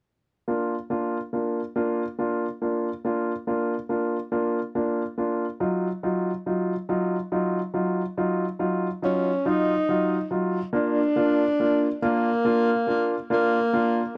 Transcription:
0.48 0.74 A#3 soft
0.48 0.74 D4 soft
0.48 0.74 F4 soft
0.90 1.16 A#3 soft
0.90 1.17 D4 soft
0.90 1.17 F4 medium
1.33 1.59 A#3 soft
1.33 1.59 D4 soft
1.33 1.60 F4 soft
1.76 2.02 A#3 medium
1.76 2.02 D4 soft
1.76 2.02 F4 medium
2.19 2.45 A#3 soft
2.19 2.45 D4 soft
2.19 2.45 F4 medium
2.62 2.88 A#3 soft
2.62 2.88 D4 soft
2.62 2.88 F4 soft
3.05 3.31 A#3 soft
3.05 3.31 D4 soft
3.05 3.31 F4 medium
3.47 3.73 A#3 soft
3.47 3.74 D4 soft
3.47 3.74 F4 medium
3.89 4.16 A#3 soft
3.89 4.16 D4 soft
3.89 4.16 F4 soft
4.32 4.58 A#3 medium
4.32 4.58 D4 soft
4.32 4.59 F4 medium
4.75 5.02 A#3 soft
4.75 5.02 D4 soft
4.75 5.02 F4 medium
5.18 5.44 A#3 soft
5.18 5.44 D4 soft
5.18 5.44 F4 soft
5.60 5.87 F#3 medium
5.60 5.87 D#4 soft
5.60 5.87 F4 medium
6.03 6.30 F#3 soft
6.03 6.30 D#4 soft
6.03 6.30 F4 medium
6.46 6.73 F#3 soft
6.46 6.73 D#4 soft
6.46 6.73 F4 soft
6.89 7.15 F#3 medium
6.89 7.15 D#4 soft
6.89 7.16 F4 medium
7.32 7.58 F#3 soft
7.32 7.58 D#4 soft
7.32 7.58 F4 medium
7.73 8.00 F#3 soft
7.73 8.01 D#4 soft
7.73 8.01 F4 medium
8.17 8.44 F#3 soft
8.17 8.44 D#4 soft
8.17 8.44 F4 medium
8.59 8.86 F#3 medium
8.59 8.86 D#4 soft
8.59 8.86 F4 medium
9.02 9.29 F#3 soft
9.02 9.49 C#4 medium
9.02 9.29 D#4 soft
9.02 9.29 F4 medium
9.45 9.72 F#3 medium
9.45 9.72 D#4 soft
9.45 10.32 D#4 medium
9.45 9.72 F4 medium
9.88 10.15 F#3 medium
9.88 10.15 D#4 soft
9.88 10.15 F4 medium
10.31 10.57 F#3 medium
10.31 10.57 D#4 soft
10.31 10.57 F4 medium
10.73 11.00 A#3 medium
10.73 11.00 D4 medium
10.73 11.99 D4 medium
10.73 11.00 F4 medium
11.16 11.43 A#3 soft
11.16 11.43 D4 medium
11.16 11.43 F4 medium
11.60 11.86 A#3 medium
11.60 11.86 D4 soft
11.60 11.86 F4 medium
12.02 12.28 A#3 medium
12.02 13.28 A#3 medium
12.02 12.28 D4 medium
12.02 12.29 F4 medium
12.45 12.71 A#3 medium
12.45 12.71 D4 soft
12.45 12.71 F4 medium
12.87 13.14 A#3 medium
12.87 13.14 D4 soft
12.87 13.14 F4 medium
13.30 13.56 A#3 medium
13.30 14.13 A#3 medium
13.30 13.57 D4 medium
13.30 13.57 F4 medium
13.73 13.99 A#3 medium
13.73 13.99 D4 soft
13.73 14.00 F4 medium

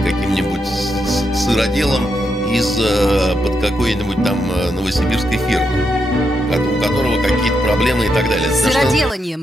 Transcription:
0.00 1.79 B1 medium
0.00 0.12 G3 medium
0.00 1.80 G3 soft
0.00 1.84 G3 medium
0.00 0.25 B3 medium
0.00 0.25 D4 medium
0.00 1.79 D4 medium
0.00 1.80 D4 medium
0.00 1.80 G4 medium
0.00 1.83 G4 medium
0.00 1.79 B4 medium
0.00 4.71 B4 medium
0.00 0.24 D5 medium
0.26 0.36 B1 soft
0.26 0.36 B2 soft
0.26 0.34 B3 soft
0.26 0.34 D4 soft
0.26 0.51 D4 medium
0.26 1.84 G5 medium
0.66 0.75 B1 soft
0.66 0.75 B2 soft
0.66 0.74 B3 soft
0.66 0.74 D4 soft
0.66 0.90 G4 soft
1.04 1.13 B1 soft
1.04 1.15 B2 medium
1.04 1.29 G3 medium
1.04 1.41 B3 medium
1.04 1.41 D4 soft
1.04 taiko medium
1.45 1.53 B1 soft
1.45 1.53 B2 soft
1.45 1.53 B3 soft
1.45 1.53 D4 soft
1.45 1.68 G4 medium
1.83 1.91 B1 soft
1.83 4.91 B1 medium
1.83 1.92 B2 soft
1.83 4.63 F#3 soft
1.83 4.95 B3 medium
1.83 2.20 B3 soft
1.83 2.07 B3 medium
1.83 4.59 D4 soft
1.83 4.91 D4 medium
1.83 2.20 D4 soft
1.83 4.75 F#4 soft
1.83 4.96 F#4 medium
1.83 4.92 B4 medium
1.83 2.62 C#6 medium
1.83 taiko medium
2.22 2.30 B1 soft
2.22 2.31 B2 soft
2.22 2.31 B3 soft
2.22 2.31 D4 soft
2.22 2.46 B4 soft
2.62 2.70 B1 soft
2.62 2.70 B2 soft
2.62 2.71 B3 soft
2.62 2.85 D4 medium
2.62 2.71 D4 soft
2.62 4.56 B5 medium
3.00 3.09 B1 soft
3.00 3.09 B2 soft
3.00 3.24 B3 medium
3.00 3.37 B3 soft
3.00 3.37 D4 soft
3.00 taiko medium
3.40 3.48 B1 soft
3.40 3.48 B2 soft
3.40 3.49 B3 soft
3.40 3.49 D4 soft
3.40 3.63 F#4 medium
3.79 3.87 B1 soft
3.79 3.87 B2 soft
3.79 3.87 B3 soft
3.79 3.88 D4 soft
3.79 4.02 B4 soft
3.79 taiko low-mid medium
4.17 4.26 B1 soft
4.17 4.27 B2 medium
4.17 4.54 B3 soft
4.17 4.41 B3 medium
4.17 4.54 D4 soft
4.17 taiko high medium
4.56 4.64 B1 soft
4.56 4.65 B2 soft
4.56 4.65 B3 soft
4.56 4.66 D4 soft
4.56 4.80 B4 medium
4.56 taiko low medium
4.94 5.02 B1 medium
4.94 8.03 B1 medium
4.94 8.02 A3 medium
4.94 8.03 B3 medium
4.94 5.20 B3 medium
4.94 8.03 D4 medium
4.94 5.32 D4 medium
4.94 6.47 F#4 medium
4.94 8.03 A4 medium
4.94 5.33 A4 medium
4.94 8.04 B4 medium
4.94 6.47 F#5 medium
4.94 6.48 F#5 medium
4.94 taiko medium
5.34 5.42 B1 soft
5.34 5.43 D4 soft
5.34 5.58 A4 medium
5.34 5.43 A4 soft
5.72 5.80 B1 soft
5.72 5.97 D4 medium
5.72 5.83 D4 soft
5.72 5.83 A4 soft
5.72 taiko low-mid medium
6.11 6.19 B1 medium
6.11 6.35 B3 medium
6.11 6.49 D4 medium
6.11 6.48 A4 medium
6.11 taiko medium
6.50 6.58 B1 medium
6.50 6.60 D4 medium
6.50 6.74 F#4 medium
6.50 6.59 A4 soft
6.50 8.04 B4 medium
6.50 8.03 B5 medium
6.50 8.07 B5 medium
6.89 6.97 B1 soft
6.89 6.99 D4 medium
6.89 7.13 A4 medium
6.89 6.99 A4 soft
6.89 taiko low-mid soft
7.28 7.36 B1 medium
7.28 7.52 B3 loud
7.28 7.66 D4 medium
7.28 7.66 A4 medium
7.28 taiko medium
7.67 7.76 B1 medium
7.67 7.77 D4 soft
7.67 7.91 A4 medium
7.67 7.76 A4 medium
7.67 taiko low-mid soft
8.06 9.10 B1 medium
8.06 8.14 B1 medium
8.06 9.10 A3 medium
8.06 8.30 B3 medium
8.06 9.10 B3 medium
8.06 9.10 D4 medium
8.06 8.43 D4 medium
8.06 8.43 A4 medium
8.06 9.10 A4 medium
8.06 9.10 B4 medium
8.06 9.10 A5 medium
8.06 taiko medium
8.46 8.54 B1 medium
8.46 8.54 D4 medium
8.46 8.69 A4 medium
8.46 8.54 A4 soft
8.84 8.93 B1 medium
8.84 9.08 D4 medium
8.84 8.93 D4 medium
8.84 8.93 A4 soft
8.84 taiko low-mid medium

